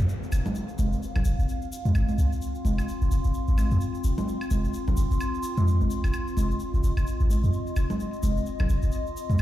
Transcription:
Already playing: C4 F4 F5 A#5, downlifter
0.09 shaker
0.23 shaker
0.32 F1, high woodblock, shaker
0.46 high conga, low conga, shaker
0.55 shaker
0.69 C6, shaker
0.78 F1, high conga, shaker
0.93 shaker
1.03 shaker
1.15 F1, low conga, high woodblock, shaker
1.25 F1, shaker
1.39 F1, shaker
1.49 shaker
1.62 shaker
1.72 shaker
1.85 F2, high conga, shaker
1.95 G1, high woodblock, shaker
2.08 high conga, shaker
2.18 C2, shaker
2.32 shaker
2.42 shaker
2.55 shaker
2.65 F1, high conga, shaker
2.78 high woodblock, shaker
2.88 shaker
3.02 F1, shaker
3.11 F1, shaker
3.24 F1, shaker
3.34 shaker
3.48 G#1, shaker
3.58 high conga, high woodblock, shaker
3.71 F2, shaker
3.81 shaker
3.95 shaker
4.04 F1, shaker
4.18 high conga, low conga, shaker
4.28 shaker
4.41 high woodblock, shaker
4.51 F1, high conga, shaker
4.64 shaker
4.74 shaker
4.87 F1, low conga, shaker
4.97 F1, shaker
5.11 F1, shaker
5.20 high woodblock, shaker
5.34 shaker
5.43 shaker
5.57 F2, high conga, shaker
5.68 shaker
5.81 F1, high conga, shaker
5.90 shaker
6.04 F1, high woodblock, shaker
6.13 high woodblock, shaker
6.26 D#5, shaker
6.37 F1, high conga, shaker
6.51 shaker
6.59 shaker
6.74 F1, shaker
6.83 F1, shaker
6.97 F1, high woodblock, shaker
7.07 shaker
7.20 G#1, shaker
7.30 high conga, shaker
7.43 F2, shaker
7.53 shaker
7.67 shaker
7.76 F1, high woodblock, shaker
7.90 high conga, low conga, shaker
8.00 shaker
8.13 shaker
8.23 F1, high conga, shaker
8.37 shaker
8.46 shaker
8.59 F1, low conga, high woodblock, shaker
8.69 F1, shaker
8.82 F1, shaker
8.92 shaker
9.07 shaker
9.17 shaker
9.30 F2, high conga, shaker
9.38 shaker

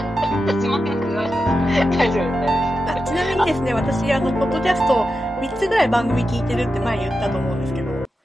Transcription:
Already playing: A1 A2 C4 F4 A4 C5
0.03 F5
0.17 A5
0.31 G2
0.46 G3
0.61 A#3
0.74 E4
0.89 A#4
1.03 E4
1.18 E5
1.32 A#5
1.46 F1 F2
1.61 C3
1.76 C4
1.90 F4
2.05 A4
2.19 C5
2.34 F5
2.47 A5
2.62 F5
2.77 A5
2.92 F5
3.07 C5
3.20 A4
3.34 F4
3.48 C3
3.63 C4
3.77 A1
3.91 A2
4.07 C4
4.21 F4
4.35 A4
4.51 C5
4.66 F5
4.80 A5
4.95 F5
5.08 A5
5.23 F5
5.37 C5
5.51 A4
5.67 F4
5.81 A2
5.96 C4
6.10 A#1
6.24 F2
6.39 D4
6.53 F4
6.67 G4
6.82 D5
6.96 F5
7.11 G5
7.26 C2
7.41 G2
7.56 C4
7.71 E4
7.86 A#4
8.01 C5

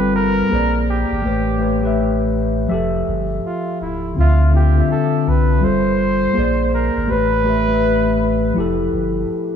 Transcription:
Already playing: G1 G3 C4 F4 A4 B4
0.16 A#4
0.49 A#1 A#3 G#4 C5
0.55 D5
0.90 G4
1.12 G#1
1.22 A1 A3 G4 B4
1.27 C#5
1.58 A3 G4 B4
1.64 C#5
1.81 A3 G4 B4
1.87 E5
2.68 F1 F3 G4 E5
2.74 A4
3.08 G1
3.46 F4
3.81 C#1 E4
4.15 D2 D3 C4 F4
4.19 F4 E5
4.51 D3 C4
4.55 F4 G4 G5
4.75 D3 C4 F4
4.80 E5
4.91 A4
5.27 C2 B4
5.61 G1 G3 F4 A4 C5
5.66 C5
6.33 A#1 A#3 G#4 C5
6.39 D5
6.74 A#4
6.97 G#1
7.07 A1 A3 G4 B4
7.13 C#5
7.44 A3 G4 B4
7.50 E5
7.68 A3 G4 B4
7.74 E5
8.54 F1 F3 E4
8.58 G4 A4
8.93 G1

